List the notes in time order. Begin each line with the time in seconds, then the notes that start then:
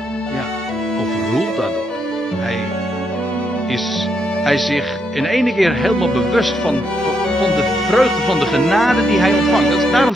Already playing: D2 A3 A4 D5
0.06 A3
0.26 F#4 D5 F#5
0.47 A4
0.68 A2 E4 B4 E5
0.88 A3
1.09 A4 D5
1.28 A4
1.48 C#5 D5
1.70 A3
1.91 D4 B4 D5
2.11 A4
2.31 F#2 C#4 A4 C#5
2.51 A3
2.71 F#4 D5
2.92 A4
3.12 B3 B4 D5
3.33 A3
3.53 A3 A4 D5
3.75 A4
3.95 F#2 D5
4.16 A3
4.36 D5
4.58 A4
4.76 B4 D5
5.00 A3
5.19 A4 D5
5.42 A4
5.60 D2 B3 B4
5.83 F#3
6.03 B4 C#5
6.24 F#4
6.43 B4 D5
6.48 C#4
6.58 B3
6.65 F#3 A3
6.76 B3
6.84 G4 B4 G5
7.05 F#4
7.24 C#2 F#4 C#5 F#5
7.47 F#3
7.67 A#4
7.88 F#4
8.08 A#4
8.28 F#3
8.48 E4 A#4 E5
8.69 F#4
8.88 D2 D4 B4 D5
9.10 F#3
9.30 A4 B4
9.48 F#4
9.69 B4
9.89 F#3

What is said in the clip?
ja, overroeld daardoor. Hij is hij zich in ene keer helemaal bewust van, van, de vreugde, van de genade die hij ontvangt. Dat daarom